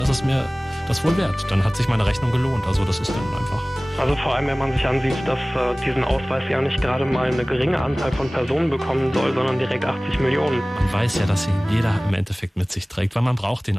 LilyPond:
<<
  \new Staff \with { instrumentName = "Harmonica" } { \time 12/8 \key e \minor \tempo 4. = 59 g'4. d''8 d''8 b'8 b'4 a'8 b'4 a'8 | g'1~ g'4 r4 | r1. | }
  \new Staff \with { instrumentName = "Tonewheel organ" } { \time 12/8 \key e \minor << { <d' g' b' fis''>1. | <g' b' d'' fis''>1. | <d' g' b' fis''>1. | } \\ { r1. | r1. | <a b c' d' e' f' g' a' b' c'' d''>8 r1 r4. | } >> }
  \new Staff \with { instrumentName = "Tenor saxophone" } { \time 12/8 \key e \minor r1. | r1. | r4 g'8 e'8 d'8 b2~ b16 d'8 e'8 d'16 | }
  \new Staff \with { instrumentName = "Clean electric guitar" } { \time 12/8 \key e \minor <e g d' fis'>8 r4 <e g d' fis'>8 r2 r8 <e g d' fis'>8 r4 | r4. <e g d' fis'>8 r2 r8 <e g d' fis'>8 r4 | <e g d' fis'>8 r4 <e g d' fis'>8 r2 r8 <e g d' fis'>8 r4 | }
  \new Staff \with { instrumentName = "Fingered electric bass" } { \clef bass \time 12/8 \key e \minor e,,4. g,,4. e,,4. fis,,4. | g,,4. b,,4. fis,4. d,4. | e,4. g,4. fis,4. e,4. | }
  \new DrumStaff \with { instrumentName = "Drums" } \drummode { \time 12/8 <hh bd>4 hh8 <hh sn>4 hh8 <hh bd>4 <hh bd>8 <hh sn>4 <hh sn>8 | <hh bd>4 <hh bd>8 <hh sn>4 hh8 <hh bd>4 <hh bd>8 tommh16 sn8 toml16 tomfh16 sn16 | <cymc bd>8 cymr8 cymr8 <cymr sn>8 cymr8 cymr8 <bd cymr>8 cymr8 <bd cymr>8 <cymr sn>8 cymr8 cymr8 | }
>>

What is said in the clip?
ist es mir das wohl wert. Dann hat sich meine Rechnung gelohnt. Also das ist dann einfach Also vor allem, wenn man sich ansieht, dass äh, diesen Ausweis ja nicht gerade mal eine geringe Anzahl von Personen bekommen soll, sondern direkt 80 Millionen. Man weiß ja, dass ihn jeder im Endeffekt mit sich trägt, weil man braucht den